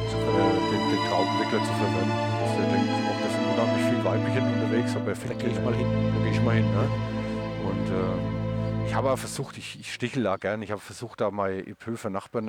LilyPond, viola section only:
\new Staff \with { instrumentName = "Viola section" } { \time 3/4 \key a \minor \tempo 4 = 64 << { e'4 d'2 | b8 c'8 d'8 e'8 d'8 r8 | c'2.~ | c'2. | } \\ { a4 d'2~ | d'4 b4 b8 r8 | a2.~ | a2. | } >> }